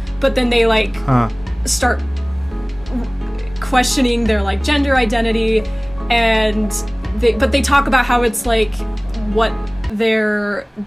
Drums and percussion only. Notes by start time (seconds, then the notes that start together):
0.07 closed hi-hat
0.25 closed hi-hat
0.60 closed hi-hat
0.77 closed hi-hat
0.95 closed hi-hat
1.30 closed hi-hat
1.47 kick, cross-stick, closed hi-hat
1.99 closed hi-hat
2.17 closed hi-hat
2.69 closed hi-hat
2.86 closed hi-hat
3.04 closed hi-hat
3.39 closed hi-hat
3.56 closed hi-hat
3.74 closed hi-hat
4.09 closed hi-hat
4.26 kick, cross-stick, closed hi-hat
4.78 closed hi-hat
4.95 closed hi-hat
5.48 closed hi-hat
5.65 closed hi-hat
5.83 closed hi-hat
6.18 closed hi-hat
6.35 closed hi-hat
6.53 closed hi-hat
6.88 closed hi-hat
7.05 kick, cross-stick, closed hi-hat
7.23 closed hi-hat
7.57 closed hi-hat
7.75 closed hi-hat
7.92 closed hi-hat
8.27 closed hi-hat
8.44 closed hi-hat
8.62 closed hi-hat
8.97 closed hi-hat
9.14 closed hi-hat
9.67 closed hi-hat
9.84 kick, cross-stick, closed hi-hat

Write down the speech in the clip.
But then they like Huh. start questioning their like gender identity and they but they talk about how it's like what they're